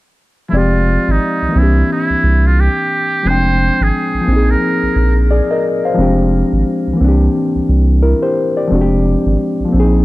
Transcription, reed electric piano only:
0.49 1.53 F3 medium
0.49 1.54 G#3 medium
0.49 1.55 C4 medium
0.54 1.57 G4 medium
0.54 1.56 D5 medium
1.49 3.19 E3 medium
1.49 3.20 A#3 medium
1.56 3.22 C4 medium
1.56 3.24 D4 medium
1.63 3.26 G4 medium
3.23 4.20 F3 medium
3.23 4.27 G#3 medium
3.23 4.27 C4 medium
3.28 4.29 D4 medium
3.28 4.30 G5 medium
4.21 5.91 F3 medium
4.21 5.93 A#3 medium
4.28 5.95 C4 medium
4.33 5.97 D#4 medium
4.33 5.30 G#4 medium
5.31 5.50 G#4 medium
5.31 5.50 D5 medium
5.51 5.83 A#4 medium
5.51 5.83 D#5 medium
5.85 6.17 C5 soft
5.85 6.17 F5 medium
5.94 6.98 F3 medium
5.94 6.99 G#3 medium
5.94 6.99 C4 medium
6.00 7.01 D4 medium
6.00 7.02 G4 medium
6.93 8.64 E3 medium
6.93 8.65 A#3 medium
7.00 8.67 C4 medium
7.00 8.69 D4 medium
7.08 8.04 G4 medium
8.02 8.22 E4 medium
8.02 8.22 A#4 medium
8.23 8.55 G4 medium
8.23 8.55 C5 medium
8.57 8.80 G4 soft
8.57 8.89 D5 medium
8.67 9.64 F3 medium
8.67 9.72 G#3 medium
8.67 9.71 C4 medium
8.73 9.74 D4 medium
8.73 8.81 F#4 medium
8.81 9.78 G4 medium
9.65 10.05 F3 medium
9.65 10.05 A#3 medium
9.72 10.05 C4 medium
9.72 9.82 D4 medium
9.80 10.05 D#4 medium
9.80 10.05 G#4 medium

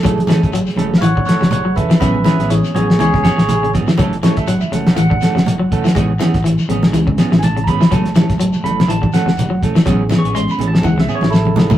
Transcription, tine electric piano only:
0.00 0.76 A3 medium
0.00 0.76 E4 medium
0.00 1.97 G#4 medium
0.00 0.50 A4 loud
0.77 0.99 G#3 medium
0.77 1.00 A3 medium
0.77 1.00 E4 medium
0.98 1.25 C#5 loud
0.98 1.01 F5 medium
1.03 1.26 F#5 loud
1.26 1.50 C#5 loud
1.26 1.51 F#5 loud
1.52 1.75 C#5 medium
1.52 1.76 F#5 loud
1.76 1.99 B4 medium
1.76 1.99 E5 loud
1.99 2.70 G#3 soft
1.99 2.71 B3 medium
1.99 2.71 C#4 medium
1.99 2.23 B4 medium
1.99 2.24 E5 medium
2.25 2.48 B4 medium
2.25 2.50 E5 medium
2.50 2.73 G#4 medium
2.50 2.74 C#5 medium
2.74 2.98 G#4 medium
2.74 2.99 C#5 medium
2.99 3.22 G#3 medium
2.99 3.22 B3 soft
2.99 3.22 C#4 medium
2.99 3.22 G#4 medium
2.99 3.22 C#5 loud
3.23 3.70 G#4 medium
3.23 3.72 C#5 loud
4.22 5.91 G#3 medium
4.22 5.91 A3 soft
4.22 5.91 E4 medium
4.22 4.36 C#5 loud
4.37 4.47 E5 loud
4.47 4.60 F#5 medium
4.61 4.71 E5 medium
4.73 4.97 F#5 loud
4.94 4.97 F5 medium
4.98 6.41 F#5 loud
6.69 7.39 G#3 medium
6.69 7.39 B3 medium
6.69 7.39 C#4 medium
7.39 7.42 G#5 medium
7.44 7.67 A5 loud
7.64 7.67 A#5 medium
7.68 7.91 B5 loud
7.90 9.82 G#3 medium
7.90 9.82 A3 medium
7.90 9.83 E4 medium
7.90 8.63 A5 medium
8.64 8.88 B5 loud
8.89 9.13 A5 loud
9.13 9.61 F#5 loud
9.85 11.77 B3 medium
9.85 11.77 C#4 medium
9.85 11.77 G#4 medium
10.18 10.34 C#6 loud
10.35 10.51 C6 loud
10.51 10.67 B5 medium
10.68 10.83 A5 loud
10.84 11.00 F#5 loud
11.00 11.16 E5 loud
11.15 11.32 C#5 loud
11.30 11.77 E4 loud
11.30 11.77 A4 loud

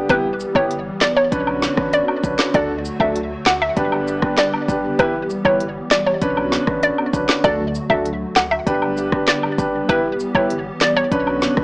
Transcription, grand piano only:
0.09 0.25 B3 medium
0.09 0.25 E4 medium
0.09 0.26 G4 loud
0.55 0.71 B3 medium
0.55 0.71 E4 medium
0.55 0.71 G4 medium
1.32 1.74 C#4 medium
1.32 1.74 D4 medium
1.32 1.74 B4 loud
1.77 2.20 C#4 medium
1.77 2.20 D4 medium
1.77 2.20 B4 medium
2.23 2.52 C#4 medium
2.23 2.52 D4 medium
2.23 2.52 B4 medium
2.54 2.70 D4 medium
2.54 2.70 F#4 medium
2.54 2.70 A4 loud
3.00 3.16 D4 medium
3.00 3.16 F#4 medium
3.00 3.16 A4 medium
3.76 4.19 D4 medium
3.76 4.19 G4 medium
3.76 4.19 B4 loud
4.22 4.65 D4 medium
4.22 4.65 G4 medium
4.22 4.65 B4 medium
4.68 4.97 D4 medium
4.68 4.97 G4 medium
4.68 4.97 B4 medium
4.99 5.15 E4 medium
4.99 5.15 G4 medium
4.99 5.15 B4 loud
5.45 5.61 E4 medium
5.45 5.61 G4 medium
5.45 5.61 B4 medium
6.21 6.64 C#4 medium
6.21 6.64 D4 medium
6.21 6.64 B4 loud
6.67 7.10 C#4 medium
6.67 7.10 D4 medium
6.67 7.10 B4 medium
7.13 7.41 C#4 medium
7.13 7.42 D4 medium
7.13 7.42 B4 medium
7.44 7.60 D4 loud
7.44 7.60 F#4 medium
7.44 7.60 A4 loud
7.90 8.06 D4 medium
7.90 8.06 F#4 medium
7.90 8.06 A4 medium
8.66 9.09 D4 medium
8.66 9.09 G4 medium
8.66 9.09 B4 loud
9.12 9.55 D4 medium
9.12 9.55 G4 medium
9.12 9.55 B4 medium
9.58 9.87 D4 medium
9.58 9.87 G4 medium
9.58 9.87 B4 medium
9.89 10.05 E4 loud
9.89 10.05 G4 medium
9.89 10.05 B4 loud
10.35 10.51 E4 medium
10.35 10.51 G4 medium
10.35 10.51 B4 medium
11.11 11.54 C#4 medium
11.11 11.54 D4 medium
11.11 11.54 B4 loud
11.57 11.63 C#4 medium
11.57 11.63 D4 medium
11.57 11.63 B4 medium

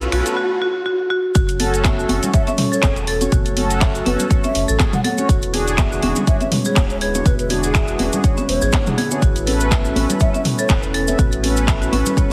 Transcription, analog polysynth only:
0.00 0.10 C#4 loud
0.00 0.10 A4 medium
0.00 0.10 B4 loud
0.12 0.35 C#4 loud
0.12 0.35 A4 medium
0.12 0.35 B4 loud
1.60 1.95 C#4 loud
1.60 1.95 F#4 medium
1.60 1.95 A4 loud
1.98 2.31 C#4 medium
1.98 2.31 F#4 medium
1.98 2.31 A4 medium
2.34 2.47 C#4 medium
2.34 2.47 F#4 medium
2.34 2.47 A4 medium
2.83 2.97 C#4 medium
2.83 2.97 F#4 medium
2.83 2.97 G#4 medium
3.21 3.32 C#4 medium
3.21 3.32 F#4 medium
3.21 3.32 C#5 medium
3.57 3.92 C#4 loud
3.57 3.92 F#4 medium
3.57 3.92 A4 loud
3.95 4.28 C#4 medium
3.95 4.28 F#4 medium
3.95 4.28 A4 medium
4.31 4.44 C#4 medium
4.31 4.44 F#4 medium
4.31 4.44 A4 medium
4.80 4.93 C#4 medium
4.80 4.93 F#4 medium
4.80 4.94 G#4 medium
5.18 5.28 C#4 medium
5.18 5.28 F#4 medium
5.18 5.28 C#5 medium
5.54 5.89 D4 medium
5.54 5.88 F#4 medium
5.54 5.89 G#4 loud
5.92 6.25 D4 medium
5.92 6.25 F#4 medium
5.92 6.25 G#4 medium
6.27 6.41 D4 medium
6.27 6.41 F#4 medium
6.27 6.41 G#4 medium
6.77 6.90 D4 medium
6.77 6.90 F#4 medium
6.77 6.90 G#4 medium
7.14 7.26 D4 medium
7.14 7.26 F#4 medium
7.14 7.26 C#5 medium
7.50 7.85 D4 loud
7.50 7.85 F#4 medium
7.50 7.85 G#4 loud
7.88 8.21 D4 medium
7.88 8.21 F#4 medium
7.88 8.21 G#4 medium
8.24 8.38 D4 medium
8.24 8.38 F#4 medium
8.24 8.38 G#4 medium
8.73 8.85 D4 medium
8.73 8.85 F#4 medium
8.73 8.85 C#5 medium
8.86 8.98 D4 medium
8.86 8.98 F#4 medium
8.86 8.98 G#4 medium
9.11 9.21 D4 medium
9.11 9.21 F#4 medium
9.11 9.21 G#4 medium
9.46 9.82 C#4 medium
9.46 9.82 A4 medium
9.46 9.82 B4 loud
9.84 10.18 C#4 medium
9.84 10.18 A4 medium
9.84 10.18 B4 medium
10.20 10.34 C#4 medium
10.20 10.34 B4 medium
10.70 10.83 C#4 medium
10.70 10.83 A4 medium
10.70 10.83 B4 medium
11.08 11.19 C#4 medium
11.08 11.19 A4 medium
11.08 11.19 E5 medium
11.43 11.78 C#4 medium
11.43 11.78 A4 medium
11.43 11.78 B4 loud
11.81 12.14 C#4 medium
11.81 12.14 A4 medium
11.81 12.14 B4 medium
12.17 12.31 C#4 medium
12.17 12.31 A4 medium
12.17 12.31 B4 medium

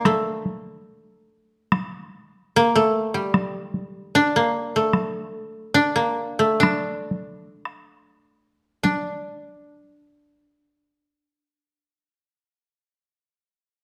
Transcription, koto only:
0.00 0.11 A#3 medium
0.00 1.87 D4 medium
0.05 2.62 A3 medium
2.56 2.81 A#3 loud
2.75 4.42 A3 medium
3.14 4.82 G3 medium
4.15 5.74 D4 loud
4.36 4.82 A#3 medium
4.76 6.02 A3 medium
5.74 6.60 D4 loud
5.96 6.45 A#3 medium
6.39 9.28 A3 medium
6.60 8.83 D4 medium
8.83 11.90 D4 medium

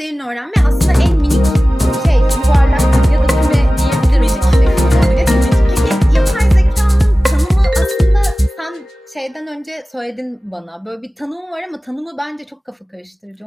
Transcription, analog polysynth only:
0.56 0.91 G3 medium
0.56 0.91 A#3 medium
0.56 0.91 C4 medium
0.56 0.91 D#4 medium
0.56 0.91 A#4 medium
0.94 1.11 G3 medium
0.94 1.11 A#3 medium
0.94 1.11 C4 medium
0.94 1.11 D#4 medium
0.94 1.11 A#4 medium
1.30 1.77 G3 medium
1.30 1.77 A#3 medium
1.30 1.77 C4 medium
1.30 1.77 D#4 medium
1.30 1.77 A#4 loud
1.80 1.98 G3 medium
1.80 1.98 A#3 medium
1.80 1.98 C4 medium
1.80 1.98 D#4 medium
1.80 1.98 A#4 medium
2.18 2.28 G3 medium
2.18 2.28 A#3 medium
2.18 2.28 C4 medium
2.18 2.28 D#4 medium
2.18 2.28 A#4 medium
2.55 2.90 G3 medium
2.55 2.90 A#3 medium
2.55 2.90 C4 medium
2.55 2.90 D#4 medium
2.55 2.90 A#4 medium
2.93 3.09 G3 medium
2.93 3.09 A#3 medium
2.93 3.09 C4 medium
2.93 3.09 D#4 medium
2.93 3.09 A#4 medium
3.29 3.76 G3 medium
3.29 3.76 A#3 medium
3.29 3.76 C4 medium
3.29 3.76 D#4 medium
3.29 3.76 A#4 loud
3.79 3.97 G3 medium
3.79 3.97 A#3 medium
3.79 3.97 C4 medium
3.79 3.97 D#4 medium
3.79 3.97 A#4 medium
4.17 4.27 G3 medium
4.17 4.27 A#3 medium
4.17 4.27 C4 medium
4.17 4.27 D#4 medium
4.17 4.27 A#4 medium
4.53 4.88 G3 medium
4.53 4.88 A#3 medium
4.53 4.88 C4 medium
4.53 4.88 D#4 medium
4.53 4.88 A#4 medium
4.91 5.08 G3 medium
4.91 5.08 A#3 medium
4.91 5.08 C4 medium
4.91 5.08 D#4 medium
4.91 5.08 A#4 medium
5.27 5.74 G3 medium
5.27 5.74 A#3 medium
5.27 5.74 C4 medium
5.27 5.74 D#4 medium
5.27 5.74 A#4 loud
5.77 5.95 G3 medium
5.77 5.95 A#3 medium
5.77 5.95 C4 medium
5.77 5.95 D#4 medium
5.77 5.95 A#4 medium
6.15 6.25 G3 medium
6.15 6.25 A#3 medium
6.15 6.25 C4 medium
6.15 6.25 D#4 medium
6.15 6.25 A#4 medium

